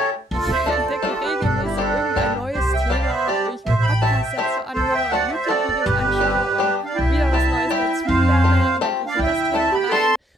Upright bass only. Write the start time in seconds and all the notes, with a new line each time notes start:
0.31 D2
1.42 G1
2.16 G1
2.55 C2
3.66 A1
4.77 D2
5.86 G1
6.99 C2
8.09 F2
9.19 D2